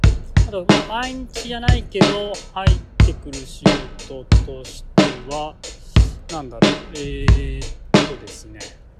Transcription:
\new DrumStaff \with { instrumentName = "Drums" } \drummode { \time 9/8 \tempo 4. = 61 <hh bd>8 <hh bd>8 <hh sn>8 hh8 hh8 <hh bd>8 <hh sn>8 hh8 <hh bd>8 | <hh bd>8 hh8 <hh sn>8 hh8 <hh bd>8 hh8 <hh sn>8 hh8 hh8 | <hh bd>8 hh8 <hh sn>8 hh8 <hh bd>8 hh8 <hh sn>8 hh8 hh8 | }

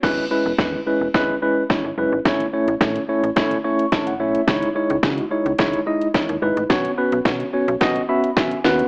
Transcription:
<<
  \new Staff \with { instrumentName = "Tine electric piano" } { \time 4/4 \key e \major \tempo 4 = 108 << { r1 | r2 r8 cis'''8 a''16 fis''16 e''8 | r1 | r2 r8 b''8 gis''8 fis''8 | } \\ { <gis cis' e' b'>8 <gis cis' e' b'>8 <gis cis' e' b'>8 <gis cis' e' b'>8 <gis cis' e' b'>8 <gis cis' e' b'>8 <gis cis' e' cis''>8 <gis cis' e' b'>8 | <a cis' e' cis''>8 <a cis' e' cis''>8 <a cis' e' cis''>8 <a cis' e' cis''>8 <a cis' e' cis''>8 <a cis' e' cis''>8 <a cis' e' cis''>8 <a cis' e' cis''>8 | <gis dis' e' cis''>8 <gis dis' e' cis''>8 <gis dis' e' fis'>8 <gis dis' e' cis''>8 <gis dis' e' cis''>8 <gis dis' e' dis''>8 <gis dis' e' cis''>8 <gis dis' e' b'>8 | <b cis' fis' cis''>8 <b cis' fis' b'>8 <b cis' fis' cis''>8 <b cis' fis' cis''>8 <b cis' fis' dis''>8 <b cis' fis' e''>8 <b cis' fis' e''>8 <b cis' fis' b'>8 | } >> }
  \new Staff \with { instrumentName = "FM bass" } { \clef bass \time 4/4 \key e \major e,,8 r16 e,,16 e,8 r16 e,,16 e,,8 r8. gis,,16 fis,,16 gis,,16 | a,,8 r16 a,,16 a,8 r16 a,,16 a,,8 r8 a,,8 b,,8 | cis,8 r16 cis,16 cis8 r16 cis,16 cis,8 r8. dis,16 gis,,16 a,,16 | b,,8 r16 b,,16 b,8 r16 b,,16 b,,8 r8 b,,8 dis,8 | }
  \new DrumStaff \with { instrumentName = "Drums" } \drummode { \time 4/4 <cymc bd sn>4 <bd sn>4 <bd sn>4 <bd sn>4 | <hh bd sn>16 hh8 hh16 <hh bd sn>16 hh8 hh16 <hh bd sn>16 hh8 hh16 <hh bd sn>16 hh8 hh16 | <hh bd sn>16 hh8 hh16 <hh bd sn>16 hh8 hh16 <hh bd sn>16 hh8 hh16 <hh bd sn>16 hh8 hh16 | <hh bd sn>16 hh8 hh16 <hh bd sn>16 hh8 hh16 <hh bd sn>16 hh8 hh16 <hh bd sn>16 hh16 sn16 hh16 | }
>>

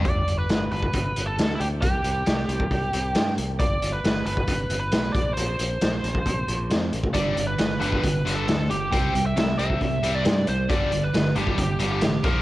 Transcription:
<<
  \new Staff \with { instrumentName = "Lead electric guitar" } { \time 4/4 \key g \major \tempo 4 = 135 d''8. b'8. b'4~ b'16 a'8~ a'32 e'32 g'8 | g'2.~ g'8 r8 | d''8. b'8. b'4~ b'16 b'8. d''8 | c''2.~ c''8 r8 |
d''8. b'8. b'4~ b'16 a'8. g'8 | g''8. e''8. e''4~ e''16 d''8. c''8 | d''8. b'8. g'8 g'8. g'8. bes'8 | }
  \new Staff \with { instrumentName = "Distorted electric guitar" } { \clef bass \time 4/4 \key g \major r1 | r1 | r1 | r1 |
<g, d g>8 <g, d>8 <g, d>8 <g, d g>8 <g, d>8 <g, d g>8 <g, d>8 <g, d>8 | <c g c'>8 <c g>8 <c g>8 <c g c'>8 <c g>8 <c g c'>8 <c g>8 <c g>8 | <g, d g>8 <g, d>8 <g, d>8 <g, d g>8 <g, d>8 <g, d g>8 <g, d>8 <bes, f bes>8 | }
  \new Staff \with { instrumentName = "Overdriven electric guitar" } { \clef bass \time 4/4 \key g \major r1 | r1 | r1 | r1 |
<g, d g>8 <g, d>8 <g, d>8 <g, d g>8 <g, d>8 <g, d g>8 <g, d>8 <g, d>8 | <c g c'>8 <c g>8 <c g>8 <c g c'>8 <c g>8 <c g c'>8 <c g>8 <c g>8 | <g, d g>8 <g, d>8 <g, d>8 <g, d g>8 <g, d>8 <g, d g>8 <g, d>8 <bes, f bes>8 | }
  \new Staff \with { instrumentName = "Fingered electric bass" } { \clef bass \time 4/4 \key g \major g,,8 g,,8 g,,8 g,,8 g,,8 g,,8 d,8 d,8 | c,8 c,8 c,8 c,8 c,8 c,8 g,8 c,8 | g,,8 g,,8 g,,8 g,,8 g,,8 g,,8 b,,8 bes,,8 | bes,,8 bes,,8 bes,,8 bes,,8 bes,,8 bes,,8 f,8 a,,8 |
g,,8 g,,8 g,,8 g,,8 g,,8 g,,8 d,8 g,,8 | c,8 c,8 c,8 c,8 c,8 c,8 g,8 c,8 | g,,8 g,,8 g,,8 g,,8 g,,8 g,,8 a,,8 bes,,8 | }
  \new DrumStaff \with { instrumentName = "Drums" } \drummode { \time 4/4 <hh bd>8 hh8 <hh sn>8 hh16 bd16 <hh bd>8 hh8 <hh sn>8 hh8 | <hh bd>8 hh8 <hh sn>8 hh16 bd16 <hh bd>8 hh8 <hh sn>8 hh8 | <hh bd>8 hh8 <hh sn>8 hh16 bd16 <hh bd>8 hh8 <hh sn>8 <hh bd>8 | hh8 hh8 <hh sn>8 hh16 bd16 <hh bd>8 hh8 <hh sn>8 hh16 bd16 |
<hh bd>8 hh8 <hh sn>8 hh16 bd16 <hh bd>8 hh8 <hh sn>8 hh8 | <hh bd>8 hh8 <hh sn>8 hh16 bd16 <hh bd>8 hh8 <hh sn>8 hh8 | <hh bd>8 hh8 <hh sn>8 hh16 bd16 <hh bd>8 hh8 <hh sn>8 <hh bd>8 | }
>>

